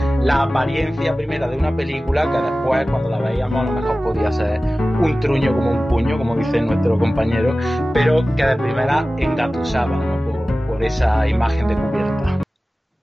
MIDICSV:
0, 0, Header, 1, 4, 480
1, 0, Start_track
1, 0, Key_signature, 4, "minor"
1, 0, Tempo, 317292
1, 1705, Time_signature, 4, 2, 24, 8
1, 18807, End_track
2, 0, Start_track
2, 0, Title_t, "Trombone"
2, 0, Program_c, 0, 57
2, 0, Note_on_c, 0, 61, 96
2, 274, Note_on_c, 0, 59, 81
2, 297, Note_off_c, 0, 61, 0
2, 510, Note_off_c, 0, 59, 0
2, 3383, Note_on_c, 0, 65, 109
2, 4054, Note_off_c, 0, 65, 0
2, 4096, Note_on_c, 0, 63, 93
2, 4243, Note_off_c, 0, 63, 0
2, 5553, Note_on_c, 0, 68, 92
2, 5773, Note_off_c, 0, 68, 0
2, 5782, Note_on_c, 0, 69, 115
2, 6046, Note_on_c, 0, 66, 96
2, 6069, Note_off_c, 0, 69, 0
2, 6276, Note_off_c, 0, 66, 0
2, 6291, Note_on_c, 0, 68, 100
2, 6521, Note_on_c, 0, 66, 90
2, 6543, Note_off_c, 0, 68, 0
2, 6753, Note_off_c, 0, 66, 0
2, 6761, Note_on_c, 0, 59, 59
2, 7000, Note_on_c, 0, 63, 80
2, 7004, Note_off_c, 0, 59, 0
2, 7233, Note_off_c, 0, 63, 0
2, 7242, Note_on_c, 0, 66, 86
2, 7464, Note_on_c, 0, 67, 94
2, 7486, Note_off_c, 0, 66, 0
2, 7721, Note_on_c, 0, 66, 90
2, 7744, Note_off_c, 0, 67, 0
2, 7959, Note_on_c, 0, 63, 83
2, 7982, Note_off_c, 0, 66, 0
2, 8193, Note_off_c, 0, 63, 0
2, 8206, Note_on_c, 0, 61, 97
2, 9336, Note_off_c, 0, 61, 0
2, 9647, Note_on_c, 0, 62, 92
2, 10116, Note_on_c, 0, 64, 87
2, 10138, Note_off_c, 0, 62, 0
2, 10351, Note_off_c, 0, 64, 0
2, 11546, Note_on_c, 0, 66, 96
2, 11993, Note_off_c, 0, 66, 0
2, 12028, Note_on_c, 0, 68, 106
2, 12172, Note_off_c, 0, 68, 0
2, 12756, Note_on_c, 0, 69, 95
2, 12975, Note_off_c, 0, 69, 0
2, 12988, Note_on_c, 0, 67, 102
2, 13244, Note_on_c, 0, 68, 100
2, 13267, Note_off_c, 0, 67, 0
2, 13450, Note_off_c, 0, 68, 0
2, 13459, Note_on_c, 0, 64, 100
2, 13703, Note_on_c, 0, 60, 79
2, 13726, Note_off_c, 0, 64, 0
2, 13945, Note_off_c, 0, 60, 0
2, 13955, Note_on_c, 0, 63, 104
2, 14199, Note_on_c, 0, 61, 88
2, 14222, Note_off_c, 0, 63, 0
2, 14412, Note_off_c, 0, 61, 0
2, 14421, Note_on_c, 0, 59, 93
2, 14665, Note_on_c, 0, 57, 82
2, 14688, Note_off_c, 0, 59, 0
2, 14879, Note_on_c, 0, 54, 89
2, 14902, Note_off_c, 0, 57, 0
2, 15372, Note_off_c, 0, 54, 0
2, 17102, Note_on_c, 0, 54, 88
2, 17309, Note_on_c, 0, 52, 82
2, 17332, Note_off_c, 0, 54, 0
2, 17547, Note_off_c, 0, 52, 0
2, 17571, Note_on_c, 0, 56, 99
2, 18006, Note_off_c, 0, 56, 0
2, 18029, Note_on_c, 0, 56, 108
2, 18514, Note_on_c, 0, 54, 92
2, 18536, Note_off_c, 0, 56, 0
2, 18735, Note_off_c, 0, 54, 0
2, 18744, Note_on_c, 0, 52, 77
2, 18807, Note_off_c, 0, 52, 0
2, 18807, End_track
3, 0, Start_track
3, 0, Title_t, "Grand piano"
3, 0, Program_c, 1, 0
3, 24, Note_on_c, 1, 49, 86
3, 30, Note_on_c, 1, 61, 83
3, 35, Note_on_c, 1, 73, 86
3, 418, Note_off_c, 1, 49, 0
3, 422, Note_off_c, 1, 61, 0
3, 425, Note_off_c, 1, 73, 0
3, 498, Note_on_c, 1, 52, 74
3, 501, Note_on_c, 1, 64, 75
3, 501, Note_on_c, 1, 68, 78
3, 698, Note_off_c, 1, 52, 0
3, 700, Note_off_c, 1, 64, 0
3, 700, Note_off_c, 1, 68, 0
3, 748, Note_on_c, 1, 49, 79
3, 748, Note_on_c, 1, 61, 81
3, 748, Note_on_c, 1, 73, 76
3, 944, Note_off_c, 1, 49, 0
3, 944, Note_off_c, 1, 61, 0
3, 944, Note_off_c, 1, 73, 0
3, 985, Note_on_c, 1, 52, 79
3, 987, Note_on_c, 1, 64, 73
3, 994, Note_on_c, 1, 68, 75
3, 1379, Note_off_c, 1, 52, 0
3, 1380, Note_off_c, 1, 64, 0
3, 1384, Note_off_c, 1, 68, 0
3, 1470, Note_on_c, 1, 61, 79
3, 1473, Note_on_c, 1, 49, 85
3, 1482, Note_on_c, 1, 73, 83
3, 1665, Note_off_c, 1, 61, 0
3, 1667, Note_off_c, 1, 49, 0
3, 1672, Note_off_c, 1, 73, 0
3, 1940, Note_on_c, 1, 52, 73
3, 1944, Note_on_c, 1, 64, 70
3, 1951, Note_on_c, 1, 68, 74
3, 2336, Note_off_c, 1, 52, 0
3, 2338, Note_off_c, 1, 64, 0
3, 2342, Note_off_c, 1, 68, 0
3, 2418, Note_on_c, 1, 52, 72
3, 2430, Note_on_c, 1, 64, 73
3, 2433, Note_on_c, 1, 68, 75
3, 2815, Note_off_c, 1, 52, 0
3, 2822, Note_off_c, 1, 64, 0
3, 2823, Note_off_c, 1, 68, 0
3, 2908, Note_on_c, 1, 52, 71
3, 2914, Note_on_c, 1, 64, 75
3, 2918, Note_on_c, 1, 68, 72
3, 3301, Note_off_c, 1, 52, 0
3, 3304, Note_off_c, 1, 64, 0
3, 3306, Note_off_c, 1, 68, 0
3, 3382, Note_on_c, 1, 49, 86
3, 3390, Note_on_c, 1, 61, 83
3, 3396, Note_on_c, 1, 73, 79
3, 3580, Note_off_c, 1, 49, 0
3, 3585, Note_off_c, 1, 61, 0
3, 3589, Note_off_c, 1, 73, 0
3, 3627, Note_on_c, 1, 49, 80
3, 3634, Note_on_c, 1, 73, 81
3, 3636, Note_on_c, 1, 61, 74
3, 4020, Note_off_c, 1, 49, 0
3, 4024, Note_off_c, 1, 73, 0
3, 4026, Note_off_c, 1, 61, 0
3, 4094, Note_on_c, 1, 67, 64
3, 4095, Note_on_c, 1, 55, 64
3, 4107, Note_on_c, 1, 70, 61
3, 4296, Note_off_c, 1, 55, 0
3, 4296, Note_off_c, 1, 67, 0
3, 4303, Note_off_c, 1, 70, 0
3, 4338, Note_on_c, 1, 49, 84
3, 4342, Note_on_c, 1, 61, 79
3, 4350, Note_on_c, 1, 73, 84
3, 4735, Note_off_c, 1, 49, 0
3, 4737, Note_off_c, 1, 61, 0
3, 4742, Note_off_c, 1, 73, 0
3, 4834, Note_on_c, 1, 67, 78
3, 4836, Note_on_c, 1, 55, 72
3, 4839, Note_on_c, 1, 70, 71
3, 5225, Note_off_c, 1, 67, 0
3, 5226, Note_off_c, 1, 55, 0
3, 5227, Note_off_c, 1, 70, 0
3, 5309, Note_on_c, 1, 47, 85
3, 5313, Note_on_c, 1, 59, 86
3, 5316, Note_on_c, 1, 71, 83
3, 5702, Note_off_c, 1, 47, 0
3, 5704, Note_off_c, 1, 59, 0
3, 5706, Note_off_c, 1, 71, 0
3, 5799, Note_on_c, 1, 51, 78
3, 5802, Note_on_c, 1, 63, 76
3, 5811, Note_on_c, 1, 66, 75
3, 6188, Note_off_c, 1, 51, 0
3, 6189, Note_off_c, 1, 63, 0
3, 6194, Note_off_c, 1, 66, 0
3, 6282, Note_on_c, 1, 51, 77
3, 6286, Note_on_c, 1, 63, 77
3, 6291, Note_on_c, 1, 66, 78
3, 6669, Note_off_c, 1, 51, 0
3, 6672, Note_off_c, 1, 63, 0
3, 6675, Note_off_c, 1, 66, 0
3, 6765, Note_on_c, 1, 51, 78
3, 6777, Note_on_c, 1, 66, 76
3, 6778, Note_on_c, 1, 63, 77
3, 7151, Note_off_c, 1, 51, 0
3, 7158, Note_off_c, 1, 66, 0
3, 7159, Note_off_c, 1, 63, 0
3, 7242, Note_on_c, 1, 45, 84
3, 7246, Note_on_c, 1, 57, 81
3, 7251, Note_on_c, 1, 69, 89
3, 7433, Note_off_c, 1, 45, 0
3, 7435, Note_off_c, 1, 57, 0
3, 7438, Note_off_c, 1, 69, 0
3, 7475, Note_on_c, 1, 45, 77
3, 7477, Note_on_c, 1, 57, 75
3, 7483, Note_on_c, 1, 69, 80
3, 7865, Note_off_c, 1, 45, 0
3, 7866, Note_off_c, 1, 57, 0
3, 7870, Note_off_c, 1, 69, 0
3, 7961, Note_on_c, 1, 49, 60
3, 7970, Note_on_c, 1, 61, 61
3, 7979, Note_on_c, 1, 64, 63
3, 8152, Note_off_c, 1, 49, 0
3, 8157, Note_off_c, 1, 61, 0
3, 8162, Note_off_c, 1, 64, 0
3, 8192, Note_on_c, 1, 57, 80
3, 8195, Note_on_c, 1, 45, 84
3, 8205, Note_on_c, 1, 69, 82
3, 8584, Note_off_c, 1, 57, 0
3, 8586, Note_off_c, 1, 45, 0
3, 8591, Note_off_c, 1, 69, 0
3, 8665, Note_on_c, 1, 49, 71
3, 8670, Note_on_c, 1, 61, 73
3, 8671, Note_on_c, 1, 64, 73
3, 9059, Note_off_c, 1, 49, 0
3, 9062, Note_off_c, 1, 61, 0
3, 9063, Note_off_c, 1, 64, 0
3, 9146, Note_on_c, 1, 45, 83
3, 9150, Note_on_c, 1, 57, 78
3, 9157, Note_on_c, 1, 69, 84
3, 9540, Note_off_c, 1, 45, 0
3, 9542, Note_off_c, 1, 57, 0
3, 9547, Note_off_c, 1, 69, 0
3, 9620, Note_on_c, 1, 50, 72
3, 9630, Note_on_c, 1, 73, 75
3, 9634, Note_on_c, 1, 62, 77
3, 10016, Note_off_c, 1, 50, 0
3, 10022, Note_off_c, 1, 73, 0
3, 10025, Note_off_c, 1, 62, 0
3, 10112, Note_on_c, 1, 50, 73
3, 10114, Note_on_c, 1, 61, 70
3, 10120, Note_on_c, 1, 62, 77
3, 10504, Note_off_c, 1, 50, 0
3, 10505, Note_off_c, 1, 61, 0
3, 10508, Note_off_c, 1, 62, 0
3, 10573, Note_on_c, 1, 50, 80
3, 10584, Note_on_c, 1, 61, 74
3, 10587, Note_on_c, 1, 62, 78
3, 10973, Note_off_c, 1, 50, 0
3, 10979, Note_off_c, 1, 61, 0
3, 10981, Note_off_c, 1, 62, 0
3, 11061, Note_on_c, 1, 47, 83
3, 11066, Note_on_c, 1, 59, 87
3, 11070, Note_on_c, 1, 71, 88
3, 11260, Note_off_c, 1, 47, 0
3, 11263, Note_off_c, 1, 59, 0
3, 11266, Note_off_c, 1, 71, 0
3, 11295, Note_on_c, 1, 47, 78
3, 11303, Note_on_c, 1, 59, 82
3, 11311, Note_on_c, 1, 71, 86
3, 11694, Note_off_c, 1, 47, 0
3, 11699, Note_off_c, 1, 59, 0
3, 11703, Note_off_c, 1, 71, 0
3, 11775, Note_on_c, 1, 62, 64
3, 11776, Note_on_c, 1, 50, 66
3, 11778, Note_on_c, 1, 64, 63
3, 11977, Note_off_c, 1, 50, 0
3, 11977, Note_off_c, 1, 62, 0
3, 11979, Note_off_c, 1, 64, 0
3, 12020, Note_on_c, 1, 59, 85
3, 12024, Note_on_c, 1, 47, 91
3, 12027, Note_on_c, 1, 71, 87
3, 12417, Note_off_c, 1, 59, 0
3, 12419, Note_off_c, 1, 47, 0
3, 12421, Note_off_c, 1, 71, 0
3, 12502, Note_on_c, 1, 62, 77
3, 12503, Note_on_c, 1, 50, 76
3, 12515, Note_on_c, 1, 64, 77
3, 12898, Note_off_c, 1, 50, 0
3, 12898, Note_off_c, 1, 62, 0
3, 12905, Note_off_c, 1, 64, 0
3, 12984, Note_on_c, 1, 49, 78
3, 12990, Note_on_c, 1, 61, 82
3, 12995, Note_on_c, 1, 73, 89
3, 13379, Note_off_c, 1, 49, 0
3, 13382, Note_off_c, 1, 61, 0
3, 13385, Note_off_c, 1, 73, 0
3, 13464, Note_on_c, 1, 52, 81
3, 13468, Note_on_c, 1, 64, 78
3, 13474, Note_on_c, 1, 68, 77
3, 13858, Note_off_c, 1, 52, 0
3, 13861, Note_off_c, 1, 64, 0
3, 13864, Note_off_c, 1, 68, 0
3, 13940, Note_on_c, 1, 64, 72
3, 13941, Note_on_c, 1, 52, 80
3, 13950, Note_on_c, 1, 68, 78
3, 14336, Note_off_c, 1, 64, 0
3, 14337, Note_off_c, 1, 52, 0
3, 14342, Note_off_c, 1, 68, 0
3, 14412, Note_on_c, 1, 52, 74
3, 14420, Note_on_c, 1, 64, 72
3, 14425, Note_on_c, 1, 68, 72
3, 14811, Note_off_c, 1, 52, 0
3, 14816, Note_off_c, 1, 64, 0
3, 14818, Note_off_c, 1, 68, 0
3, 14910, Note_on_c, 1, 49, 86
3, 14916, Note_on_c, 1, 61, 79
3, 14922, Note_on_c, 1, 73, 86
3, 15105, Note_off_c, 1, 49, 0
3, 15108, Note_off_c, 1, 61, 0
3, 15112, Note_off_c, 1, 73, 0
3, 15146, Note_on_c, 1, 49, 86
3, 15155, Note_on_c, 1, 61, 87
3, 15158, Note_on_c, 1, 73, 83
3, 15539, Note_off_c, 1, 49, 0
3, 15544, Note_off_c, 1, 61, 0
3, 15546, Note_off_c, 1, 73, 0
3, 15634, Note_on_c, 1, 54, 70
3, 15639, Note_on_c, 1, 66, 65
3, 15641, Note_on_c, 1, 69, 66
3, 15827, Note_off_c, 1, 54, 0
3, 15830, Note_off_c, 1, 66, 0
3, 15831, Note_off_c, 1, 69, 0
3, 15862, Note_on_c, 1, 48, 88
3, 15873, Note_on_c, 1, 72, 86
3, 15875, Note_on_c, 1, 60, 87
3, 16256, Note_off_c, 1, 48, 0
3, 16263, Note_off_c, 1, 72, 0
3, 16264, Note_off_c, 1, 60, 0
3, 16355, Note_on_c, 1, 51, 79
3, 16365, Note_on_c, 1, 66, 83
3, 16367, Note_on_c, 1, 63, 83
3, 16745, Note_off_c, 1, 51, 0
3, 16750, Note_off_c, 1, 66, 0
3, 16752, Note_off_c, 1, 63, 0
3, 16848, Note_on_c, 1, 49, 79
3, 16849, Note_on_c, 1, 61, 85
3, 16852, Note_on_c, 1, 73, 80
3, 17035, Note_off_c, 1, 49, 0
3, 17036, Note_off_c, 1, 61, 0
3, 17038, Note_off_c, 1, 73, 0
3, 17333, Note_on_c, 1, 64, 68
3, 17336, Note_on_c, 1, 52, 71
3, 17346, Note_on_c, 1, 68, 67
3, 17716, Note_off_c, 1, 64, 0
3, 17717, Note_off_c, 1, 52, 0
3, 17723, Note_off_c, 1, 68, 0
3, 17804, Note_on_c, 1, 61, 78
3, 17805, Note_on_c, 1, 49, 83
3, 17811, Note_on_c, 1, 73, 76
3, 17993, Note_off_c, 1, 61, 0
3, 17994, Note_off_c, 1, 49, 0
3, 17998, Note_off_c, 1, 73, 0
3, 18047, Note_on_c, 1, 49, 76
3, 18051, Note_on_c, 1, 61, 76
3, 18055, Note_on_c, 1, 73, 75
3, 18235, Note_off_c, 1, 49, 0
3, 18237, Note_off_c, 1, 61, 0
3, 18240, Note_off_c, 1, 73, 0
3, 18274, Note_on_c, 1, 61, 77
3, 18276, Note_on_c, 1, 49, 83
3, 18285, Note_on_c, 1, 73, 75
3, 18664, Note_off_c, 1, 61, 0
3, 18666, Note_off_c, 1, 49, 0
3, 18671, Note_off_c, 1, 73, 0
3, 18756, Note_on_c, 1, 49, 82
3, 18758, Note_on_c, 1, 61, 83
3, 18761, Note_on_c, 1, 73, 77
3, 18807, Note_off_c, 1, 49, 0
3, 18807, Note_off_c, 1, 61, 0
3, 18807, Note_off_c, 1, 73, 0
3, 18807, End_track
4, 0, Start_track
4, 0, Title_t, "Upright bass"
4, 0, Program_c, 2, 32
4, 0, Note_on_c, 2, 37, 99
4, 419, Note_off_c, 2, 37, 0
4, 493, Note_on_c, 2, 32, 91
4, 1168, Note_off_c, 2, 32, 0
4, 1208, Note_on_c, 2, 33, 91
4, 2332, Note_off_c, 2, 33, 0
4, 2411, Note_on_c, 2, 40, 88
4, 3087, Note_off_c, 2, 40, 0
4, 3141, Note_on_c, 2, 39, 86
4, 4259, Note_off_c, 2, 39, 0
4, 4350, Note_on_c, 2, 34, 86
4, 5018, Note_off_c, 2, 34, 0
4, 5071, Note_on_c, 2, 32, 88
4, 6184, Note_off_c, 2, 32, 0
4, 6267, Note_on_c, 2, 39, 89
4, 6936, Note_off_c, 2, 39, 0
4, 6996, Note_on_c, 2, 33, 93
4, 8107, Note_off_c, 2, 33, 0
4, 8196, Note_on_c, 2, 40, 84
4, 8862, Note_off_c, 2, 40, 0
4, 8917, Note_on_c, 2, 38, 93
4, 10028, Note_off_c, 2, 38, 0
4, 10110, Note_on_c, 2, 42, 87
4, 10778, Note_off_c, 2, 42, 0
4, 10821, Note_on_c, 2, 40, 89
4, 11939, Note_off_c, 2, 40, 0
4, 12031, Note_on_c, 2, 35, 89
4, 12698, Note_off_c, 2, 35, 0
4, 12747, Note_on_c, 2, 33, 95
4, 13862, Note_off_c, 2, 33, 0
4, 13940, Note_on_c, 2, 40, 84
4, 14612, Note_off_c, 2, 40, 0
4, 14663, Note_on_c, 2, 39, 96
4, 15779, Note_off_c, 2, 39, 0
4, 15856, Note_on_c, 2, 32, 95
4, 16529, Note_off_c, 2, 32, 0
4, 16604, Note_on_c, 2, 37, 92
4, 17710, Note_off_c, 2, 37, 0
4, 17797, Note_on_c, 2, 40, 84
4, 18462, Note_off_c, 2, 40, 0
4, 18514, Note_on_c, 2, 42, 88
4, 18807, Note_off_c, 2, 42, 0
4, 18807, End_track
0, 0, End_of_file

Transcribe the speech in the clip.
la apariencia primera de una película que después cuando la veíamos a lo mejor podía ser un truño como un puño, como dice nuestro compañero, pero que de primera engatusaba, ¿no? Por, por esa imagen de cubierta.